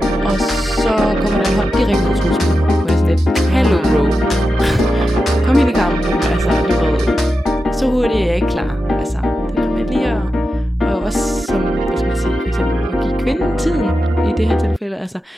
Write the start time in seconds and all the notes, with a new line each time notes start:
0.00 D#1 D#3 F3 G3 A#3 D4 D#4 G4 A#4 D5, tambourine
0.30 tambourine
0.39 A#3 D4 D#4 G4
0.48 F1 A#4 D5 F5, clap, tambourine
0.77 A#3 D4 D#4 G4, tambourine
0.97 D#1 D#3 F3 G3 A#3 C#4 D#4 G4 A#4 D#5, tambourine
1.26 tambourine
1.35 A#3 C#4 D#4 G4
1.45 G1, clap, tambourine
1.72 A1 A#3 C#4 D#4 A#4 C#5, tambourine
1.91 G#1 G#2 G3 G#3 A#3 C4 D#4 G4 C5, tambourine
2.21 tambourine
2.30 G#3 C4 D#4 F4
2.41 D#2, clap, tambourine
2.68 G#3 C4 D#4 G4, tambourine
2.88 D#2 G#3 C4 D#4 F4, tambourine
3.17 tambourine
3.26 G#3 C4 D#4 F4
3.35 D2 C4 D#4 G4, clap, tambourine
3.64 G#3 C4 D#4 G#4, tambourine
3.82 A#1 A#2 G3 A#3 D#4 G4 A#4, tambourine
4.11 tambourine
4.21 G3 A#3 D#4 F4
4.31 A#1 D#4 G4 C5, clap, tambourine
4.59 G3 A#3 D#4 G4, tambourine
4.78 A#1 A#2 G#3 A#3 C4 D4 F4 G#4 D5, tambourine
5.07 tambourine
5.16 A#3 D4 F4 G4
5.21 C5
5.27 D2 D4 F4 A#4, clap, tambourine
5.54 A#3 D4 F4 A#4, tambourine
5.73 D#1 D#3 F3 G3 A#3 D4 D#4 G4 A#4 D5 D#5, tambourine
6.03 tambourine
6.12 A#3 D4 D#4 G4
6.22 A#1, clap, tambourine
6.49 A#3 D4 D#4 G4, tambourine
6.69 A#1 A#3 D4 D#4 F4, tambourine
6.98 F3 G3 D4, tambourine
7.07 A#3 D4 D#4 F4
7.17 C2 D#5, clap, tambourine
7.45 E1 A#3 D4 D#4 G4 A#5, tambourine
7.65 D#1 D#3 A#3 D4 D#4 G4
8.03 A#3 D4 D#4 G4
8.13 A#1
8.41 F3 G3 A#3 D4 D#4 F4
8.61 G1
8.89 A#3 D4 D#4 G4
9.09 A#1
9.23 A#3 D4 D#4 G4
9.37 E1 F3 G3 D4
9.56 D#1 D#3 F3 G3 A#3 D4 D#4 F4
9.95 A#3 D4 D#4 G4
10.05 A#1
10.33 A#3 D4 D#4 A#4
10.52 A#1
10.80 A#3 D4 D#4 F4
11.00 F1 A#3 D4 F4
11.15 A#3 D4 D#4 G4
11.48 D#1 D#3 G3 A#3 C4 D#4 F4 G4
11.77 F4 G4 A#4
11.86 C4 D#4 F4 G4
11.97 A#1
12.24 C4 D#4 F4 G4 C5
12.44 A#1 F4 G4 A#4
12.59 C4 D#4 F4 A#4
12.72 G#4
12.92 G1 A#3 C4 D#4 F4 G4 A#4
13.38 G1 G2 F3 A#3 B3 D#4 F4 G4
13.78 B3 D#4 F4 A#4
13.88 D#2
14.17 B3 D#4 F4 A#4
14.35 D#2 F3 B3 D#4
14.50 B3 D#4 F4 G4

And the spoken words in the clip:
og så kommer der en hånd direkte ned i trussen på mig, hvor jeg er sådan lidt, hallo bro, kom ind i kampen, altså du ved, så hurtigt er jeg ikke klar, altså det der med lige at, og også som, hvad skal man sige, for eksempel at give kvinden tiden i det her tilfælde, altså